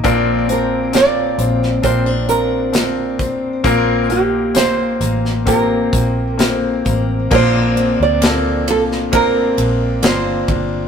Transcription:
Already playing: A#3 D#4 F4
0.04 A#1 A#2 C4 D4 F4 A#4, kick, closed hi-hat
0.48 C4 D4 F4 A#4 C5, closed hi-hat
0.93 C4 D4 F4 A#4 D5, snare, closed hi-hat
1.38 A#1 C4, closed hi-hat
1.63 snare
1.82 A#1 C4 D4 F4 A#4 C5, kick, closed hi-hat
2.06 D4
2.29 C4 A#4, closed hi-hat
2.73 C4 D4 F4 A#4, snare, closed hi-hat
3.19 C4, kick, closed hi-hat
3.64 A#1 A#2 A#3 C4 F4 A#4, kick, closed hi-hat
4.09 A#3 C4 F4 G4 A#4, closed hi-hat
4.54 A#3 C4 F4 C5, snare, closed hi-hat
5.00 A1 A#3, closed hi-hat
5.25 snare
5.46 A#3 C4 F4 G4 A#4, kick, closed hi-hat
5.93 A#1 A#3, kick, closed hi-hat
6.35 A#3 C4 F4 A4, closed hi-hat
6.39 A#4, snare
6.85 A1 A#3, kick, closed hi-hat
7.31 A#1 A#2 A#3 C4 D4 F4 A#4, kick, crash
7.35 C5
7.77 C4, ride
8.00 D2 D5
8.22 A#3 C4 D4 F4 A4, snare, ride
8.67 C2 F4 A4, ride
8.92 snare
9.12 A#3 C4 D4 F4 A#4, kick, ride
9.57 A#1 D4, ride
10.02 G1 A#3 C4 D4 F4 A#4 C5, snare, ride
10.48 G1 D4, kick, ride

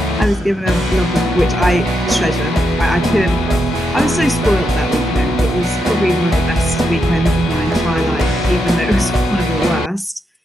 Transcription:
Already playing: A2 E3 A3 C#4 E4 A4
0.00 C#2 C#5 F#5
0.13 snare
0.22 kick, crash
0.67 B1 B2 F#3 B3 D4 F#4 B4 D5 F#5, kick, crash, cowbell
0.91 B1 B3 D4 F#4 B4 D5 F#5, kick, closed hi-hat
1.13 B1 B2 F#3 B3 D4 F#4 B4 D5 F#5, snare, closed hi-hat, tambourine, cowbell
1.38 B1 B3 D4 F#4 B4 D5 F#5, kick, closed hi-hat
1.61 B1 F#4 B4 D5 F#5, kick, closed hi-hat, cowbell
1.85 B1 B2 F#3 B3 F#4 B4 D5 G#5, closed hi-hat
2.07 B1 B2 F#3 B3 D4 F#4 B4 D5 F#5, closed hi-hat, tambourine, cowbell
2.11 F#4, snare
2.30 D4 F#4 B4 D5 F#5
2.34 B3, closed hi-hat
2.53 E1 E2 B2 E3 G#3 B3 G#4 B4 E5 G#5, cowbell
2.57 E4 G#4, kick, closed hi-hat
2.78 E1 E3 G#3 B3 E4 G#4 B4 E5 G#5, kick, closed hi-hat
3.01 E1 E3 G#3 B3 E4 G#4 B4 E5 G#5, snare, closed hi-hat, tambourine, cowbell
3.25 E1 B3 G#4 B4 E5 G#5, kick, closed hi-hat
3.29 E3 G#3 E4
3.48 E1 G#4 B4 E5 G#5, kick, closed hi-hat, cowbell
3.73 E1 B2 E3 G#4 B4 E5 G#5, closed hi-hat
3.77 E2
3.96 E1 E2 B2 E3 G#3 B3 E4 G#4 B4 E5 G#5, snare, closed hi-hat, tambourine, cowbell
4.20 A1 E3 G#3 B3 E4 G#4 B4 E5 G#5, closed hi-hat
4.43 B1 B2 F#3 B3 D4 F#4 B4 D5 F#5, kick, closed hi-hat, cowbell
4.67 B1 B3 D4 F#4 B4 D5 F#5, kick, closed hi-hat
4.90 B1 B2 F#3 B3 D4 F#4 B4 D5 F#5, snare, closed hi-hat, tambourine, cowbell
5.14 B1 B3 D4 F#4 B4 D5 F#5, kick, closed hi-hat
5.39 B1 F#4 B4 D5 F#5, kick, closed hi-hat, cowbell
5.61 B1 B2 F#3 B3 F#4 B4 D5 F#5, closed hi-hat
5.76 snare
5.84 D#2 B2 F#3 B3 D4 F#4 B4 D5 F#5, snare, closed hi-hat, tambourine, cowbell
6.08 B3 D4 F#4 B4 D5 F#5, closed hi-hat
6.31 E1 E2 B2 E3 B3 E4 G#4 B4 E5 G#5, kick, closed hi-hat, cowbell
6.55 E1 E3 B3 E4 G#4 B4 E5 G#5, kick, closed hi-hat
6.78 E1 E3 B3 E4 G#4 B4 E5 F#5, snare, closed hi-hat, tambourine, cowbell
7.01 E1 B3 E4 G#4 B4 E5 G#5, kick, closed hi-hat
7.06 E3
7.26 E1 G#4 B4 E5 G#5, kick, closed hi-hat, cowbell
7.49 E1 E2 B2 E3 G#4 B4 E5 G#5, closed hi-hat
7.64 snare
7.71 E1 E2 B2 E3 B3 E4 G#4 B4 E5 G#5, closed hi-hat, tambourine, cowbell
7.76 G#4, snare
7.95 C#2 B3 E4 G#4 B4 E5 G#5, closed hi-hat
8.00 E3
8.18 B1 B2 F#3 B3 D4 F#4 B4 D5 F#5, kick, cowbell, crash
8.23 F#4
8.44 B1 B3 D4 F#4 B4 D5 F#5, kick, closed hi-hat
8.66 B1 B2 F#3 B3 D4 F#4 B4 D5 F#5, snare, closed hi-hat, tambourine, cowbell
8.89 B1 D4 F#4 B4 D5 E5, kick, closed hi-hat
8.93 B3
9.13 B1 F#4 B4 D5 F#5, kick, closed hi-hat, cowbell
9.37 B1 B2 F#3 B3 F#4 B4 D5 F#5, closed hi-hat
9.53 snare
9.59 D2 B2 F#3 B3 D4 F#4 B4 D5 F#5, cowbell
9.63 F#4, snare, closed hi-hat, tambourine

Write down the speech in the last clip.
I was given a lovely, which I treasure. I, I couldn't. I was so spoilt that weekend. It was probably one of the best weekends of my entire life, even though it was one of the worst.